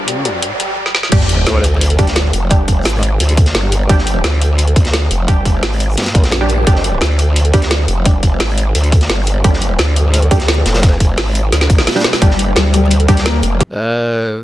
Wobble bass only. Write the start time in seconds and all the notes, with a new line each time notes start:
0.25 D2
1.12 G1
1.47 D2
1.99 D2
2.33 F1
2.85 G#1
3.20 D2
3.55 G1
3.89 G1
4.24 D2
4.76 D2
5.11 F1
5.63 G#1
6.15 A#1
6.67 G1
7.02 D2
7.54 D2
7.88 F1
8.40 G#1
8.75 D2
9.10 G1
9.44 G1
9.79 D2
10.31 D2
10.66 F1
11.18 G#1
11.52 D2
11.70 A#1
12.22 G1
12.56 D2
13.09 D2
13.43 F1